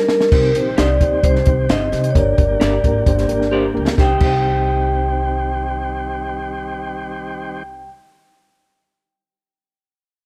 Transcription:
Already playing: clean electric guitar G3 D#4
0.08 vibraphone A#4, snare
0.21 snare
0.32 upright bass C2, tonewheel organ D#3 G3 C4 G4, reed electric piano C4 D#4 G4 C5, kick, crash
0.55 upright bass A#1, reed electric piano C4 D#4 G4 C5, vibraphone C5, closed hi-hat
0.77 upright bass C2, reed electric piano C4 D#4 G4 C5, clean electric guitar G4 C5 D#5, vibraphone D5, snare, closed hi-hat
1.01 upright bass D#2, reed electric piano C4 D#4 G4 C5, kick, closed hi-hat
1.23 upright bass C2, reed electric piano C4 D#4 G4 C5, vibraphone C5, kick, closed hi-hat
1.36 snare
1.46 upright bass C2, reed electric piano C4 D#4 G4 C5, kick, closed hi-hat
1.69 upright bass G1, reed electric piano C4 D#4 G4 C5, clean electric guitar G4 C5 D#5, vibraphone D#5, snare, closed hi-hat
1.91 upright bass C3, reed electric piano C4 G4 C5, snare, closed hi-hat
2.04 closed hi-hat
2.11 reed electric piano A#3, vibraphone C#5
2.15 upright bass G1, tonewheel organ D3 A#3, reed electric piano D4 G4 A#4, vibraphone D5, kick, closed hi-hat
2.37 upright bass G1, reed electric piano A#3 D4 G4 A#4, kick, closed hi-hat
2.59 upright bass G1, reed electric piano A#3 D4 G4 A#4, clean electric guitar G4 A#4 D5, snare, closed hi-hat
2.83 upright bass G#1, reed electric piano A#3 D4 G4 A#4, kick, closed hi-hat
3.06 upright bass G1, reed electric piano A#3 D4 G4 C5, kick, closed hi-hat
3.18 snare, closed hi-hat
3.28 upright bass G1, reed electric piano A#3 D4 G4 A#4, closed hi-hat
3.42 snare
3.51 reed electric piano A#3 D4 G4 C5, clean electric guitar G4 A#4 D5
3.74 upright bass C#2, reed electric piano A#3 D4 G4 A#4
3.88 snare
3.95 upright bass C2, reed electric piano C4 D#4, tonewheel organ C4, clean electric guitar G4, kick, snare
3.99 tonewheel organ D#3 G3 G4, reed electric piano G4 C5, clean electric guitar C5 D#5, vibraphone G5
4.18 upright bass C2, reed electric piano C4 D#4 G4, clean electric guitar G4, kick, crash
4.23 clean electric guitar C5 D#5, reed electric piano C5, vibraphone G5

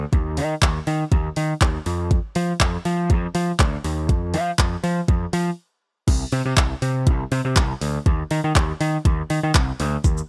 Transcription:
0.13 picked electric bass D#2, kick, closed hi-hat
0.37 picked electric bass D#3, open hi-hat
0.62 picked electric bass D#2, kick, clap, closed hi-hat
0.87 picked electric bass D#3, open hi-hat
1.12 picked electric bass D#2, kick, closed hi-hat
1.36 picked electric bass D#3, open hi-hat
1.61 picked electric bass D#2, kick, clap, closed hi-hat
1.86 picked electric bass F2, open hi-hat
2.11 kick, closed hi-hat
2.35 picked electric bass F3, open hi-hat
2.60 picked electric bass F2, kick, clap, closed hi-hat
2.85 picked electric bass F3, open hi-hat
3.10 picked electric bass F2, kick, closed hi-hat
3.35 picked electric bass F3, open hi-hat
3.59 picked electric bass D2, kick, clap, closed hi-hat
3.84 picked electric bass D#2, open hi-hat
4.09 picked electric bass F2, kick, closed hi-hat
4.34 picked electric bass F3, open hi-hat
4.59 picked electric bass F2, kick, clap, closed hi-hat
4.83 picked electric bass F3, open hi-hat
5.08 picked electric bass F2, kick, closed hi-hat
5.33 picked electric bass F3, open hi-hat
6.08 picked electric bass C2, kick, closed hi-hat, crash
6.32 picked electric bass C3, open hi-hat
6.45 picked electric bass C3
6.57 picked electric bass C2, kick, clap, closed hi-hat
6.82 picked electric bass C3, open hi-hat
7.07 picked electric bass C2, kick, closed hi-hat
7.32 picked electric bass C3, open hi-hat
7.45 picked electric bass C3
7.56 picked electric bass C2, kick, clap, closed hi-hat
7.81 picked electric bass D2, open hi-hat
8.06 picked electric bass D#2, kick, closed hi-hat
8.31 picked electric bass D#3, open hi-hat
8.44 picked electric bass D#3
8.55 picked electric bass D#2, kick, clap, closed hi-hat
8.81 picked electric bass D#3, open hi-hat
9.05 picked electric bass D#2, kick, closed hi-hat
9.30 picked electric bass D#3, open hi-hat
9.43 picked electric bass D#3
9.55 picked electric bass C2, kick, clap, closed hi-hat
9.80 picked electric bass D2, open hi-hat
10.04 picked electric bass D#2, kick, closed hi-hat, shaker
10.18 shaker

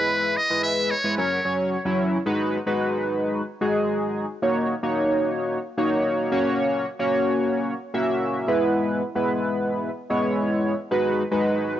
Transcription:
Already playing: analog polysynth G#3 E4 B4, muted trumpet B4
0.37 muted trumpet D#5
0.50 analog polysynth G#3 E4 B4
0.64 muted trumpet E5
0.91 muted trumpet C#5
1.04 analog polysynth G#3 E4 B4
1.18 analog polysynth F#3 C#4 A#4, muted trumpet C#5
1.45 analog polysynth F#3 C#4 C#5
1.85 analog polysynth F#3 C#4 E4
2.26 analog polysynth G#3 D#4 F#4 B4
2.66 analog polysynth G#3 D#4 F#4 B4
3.61 analog polysynth G#3 D#4 F#4 G#4
4.42 analog polysynth A#3 D#4 F#4 C#5
4.83 analog polysynth A#3 D#4 F#4 C#5
5.77 analog polysynth A#3 D#4 F#4 C#5
6.31 analog polysynth A#3 C#4 F#4 C#5
6.99 analog polysynth A#3 C#4 F#4 C#5
7.94 analog polysynth A#3 C#4 F#4 E5
8.48 analog polysynth G#3 B3 E4 B4
9.15 analog polysynth G#3 B3 E4 B4
10.10 analog polysynth G#3 B3 E4 C#5
10.91 analog polysynth G#3 D#4 F#4 B4
11.31 analog polysynth G#3 D#4 F#4 B4

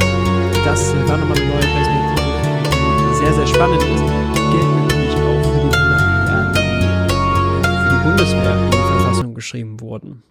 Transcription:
Already playing: twelve-string acoustic guitar F#2 C#4 F4, ambient pad F#3 F4 G#4 A#4
0.00 picked electric bass F#1, twelve-string acoustic guitar A#4, mandolin C#5
0.25 picked electric bass F#2, twelve-string acoustic guitar C#4
0.53 picked electric bass F#1, twelve-string acoustic guitar A#4, mandolin A#4
0.80 picked electric bass F#1, twelve-string acoustic guitar C#4
1.06 picked electric bass F1, twelve-string acoustic guitar A#4
1.34 picked electric bass C2, twelve-string acoustic guitar F4, mandolin G#4
1.61 picked electric bass D2, twelve-string acoustic guitar D3 F#4, ambient pad D3 A3 E4 F#4, mandolin A4
1.89 picked electric bass D2
2.16 picked electric bass D2, twelve-string acoustic guitar F#4, mandolin D5
2.43 picked electric bass D3, twelve-string acoustic guitar A3
2.65 mandolin D5
2.70 picked electric bass D2, twelve-string acoustic guitar F#4, mandolin C#5
2.98 picked electric bass D2, twelve-string acoustic guitar A3
3.25 picked electric bass C#2, twelve-string acoustic guitar F#4
3.52 picked electric bass C#2, twelve-string acoustic guitar C#4, mandolin B4
3.80 picked electric bass D2, twelve-string acoustic guitar D3 F#4, mandolin A4
4.07 picked electric bass D2, twelve-string acoustic guitar C#4
4.34 picked electric bass D2, twelve-string acoustic guitar F#4, mandolin C#5
4.62 picked electric bass D3, twelve-string acoustic guitar A3
4.89 picked electric bass D2, twelve-string acoustic guitar F#4, mandolin A4
5.16 picked electric bass D2, twelve-string acoustic guitar A3
5.43 picked electric bass C#2, twelve-string acoustic guitar F#4
5.71 picked electric bass E1, twelve-string acoustic guitar C#4, mandolin F5
5.98 picked electric bass F#1, twelve-string acoustic guitar F#2 A#4, ambient pad F#3 F4 G#4 A#4
6.26 picked electric bass F#1, twelve-string acoustic guitar F4
6.54 picked electric bass F#1, twelve-string acoustic guitar A#4, mandolin D#5
6.80 picked electric bass F#2, twelve-string acoustic guitar C#4
7.08 picked electric bass F#1, twelve-string acoustic guitar A#4, mandolin C#5
7.35 picked electric bass F#1, twelve-string acoustic guitar C#4
7.62 picked electric bass F1, twelve-string acoustic guitar A#4, mandolin F5
7.89 picked electric bass F1, twelve-string acoustic guitar F4
8.16 picked electric bass F#1, twelve-string acoustic guitar F#2 A#4, mandolin D#5
8.44 picked electric bass F#1, twelve-string acoustic guitar F4
8.72 picked electric bass F#1, twelve-string acoustic guitar A#4, mandolin C#5
8.99 picked electric bass F#2, twelve-string acoustic guitar C#4

